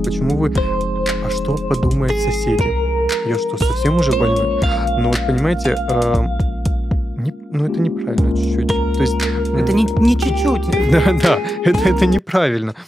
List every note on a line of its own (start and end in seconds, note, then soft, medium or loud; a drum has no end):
0.00 0.32 F1 loud
0.00 3.56 F3 medium
0.00 3.56 G#3 medium
0.00 3.57 C4 medium
0.00 3.57 D#4 medium
0.00 3.61 G#4 medium
0.04 closed hi-hat medium
0.30 0.54 C2 loud
0.30 closed hi-hat soft
0.55 1.79 F1 loud
0.55 2.05 C5 loud
0.55 kick loud
0.55 closed hi-hat medium
0.81 closed hi-hat soft
1.06 clap loud
1.06 closed hi-hat medium
1.32 closed hi-hat medium
1.57 closed hi-hat soft
1.74 closed hi-hat medium
1.83 2.56 G#1 loud
1.83 kick loud
1.91 closed hi-hat medium
2.09 2.60 G#4 loud
2.09 closed hi-hat medium
2.34 closed hi-hat medium
2.59 3.08 C2 loud
2.59 3.57 A#4 medium
2.59 kick loud
2.59 closed hi-hat medium
3.10 clap loud
3.10 closed hi-hat medium
3.35 closed hi-hat soft
3.60 4.58 A#1 loud
3.60 4.12 C5 medium
3.60 kick loud
3.60 closed hi-hat medium
3.60 open hi-hat medium
3.73 closed hi-hat medium
3.86 closed hi-hat medium
3.99 closed hi-hat medium
4.09 7.62 G#3 medium
4.09 7.63 A#3 medium
4.09 4.18 C4 soft
4.09 7.64 F4 medium
4.09 4.63 C#5 loud
4.09 closed hi-hat medium
4.14 7.64 A#4 medium
4.18 7.67 C#4 medium
4.36 closed hi-hat soft
4.62 6.11 A#1 loud
4.62 5.64 F5 loud
4.62 kick loud
4.62 closed hi-hat medium
4.87 closed hi-hat soft
5.13 clap loud
5.13 closed hi-hat medium
5.38 closed hi-hat medium
5.64 7.64 F5 medium
5.64 closed hi-hat soft
5.77 closed hi-hat medium
5.89 closed hi-hat medium
6.02 closed hi-hat medium
6.14 7.12 A#1 loud
6.14 kick medium
6.14 closed hi-hat medium
6.40 kick loud
6.40 closed hi-hat medium
6.65 kick loud
6.65 closed hi-hat medium
6.91 kick loud
7.67 8.15 G#3 medium
7.67 8.16 A#3 medium
7.67 8.17 C#4 medium
7.67 8.18 F4 medium
7.67 8.19 G4 medium
8.16 8.67 C#2 loud
8.16 11.69 G#3 medium
8.16 11.70 A#3 medium
8.16 11.70 C#4 medium
8.16 11.71 F4 medium
8.16 kick loud
8.16 closed hi-hat medium
8.21 11.71 A#4 medium
8.43 closed hi-hat soft
8.69 9.92 C#2 loud
8.69 10.18 A#4 loud
8.69 kick loud
8.69 closed hi-hat medium
8.94 closed hi-hat soft
9.20 clap loud
9.20 closed hi-hat medium
9.45 closed hi-hat medium
9.71 closed hi-hat soft
9.88 closed hi-hat medium
9.97 10.70 C#2 loud
9.97 kick loud
10.05 closed hi-hat medium
10.22 10.69 G4 loud
10.22 closed hi-hat medium
10.48 closed hi-hat medium
10.73 11.21 C#2 loud
10.73 11.78 G#4 loud
10.73 kick loud
10.73 closed hi-hat medium
11.24 clap loud
11.24 closed hi-hat medium
11.49 closed hi-hat soft
11.72 12.19 C2 loud
11.72 12.19 G3 medium
11.72 12.19 A#3 medium
11.72 12.19 C4 medium
11.72 12.19 D#4 medium
11.72 12.19 A#4 medium
11.72 kick loud
11.72 closed hi-hat medium
11.72 open hi-hat medium
11.77 11.82 G#4 medium
11.84 12.19 A#4 medium
11.84 closed hi-hat medium
12.00 closed hi-hat medium
12.12 closed hi-hat medium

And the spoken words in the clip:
Почему вы... А что подумают соседи? Я что, совсем уже больной? Ну вот, понимаете, э, не- ну это неправильно чуть-чуть. То есть... Это не, не чуть-чуть. да, да, это, это неправильно.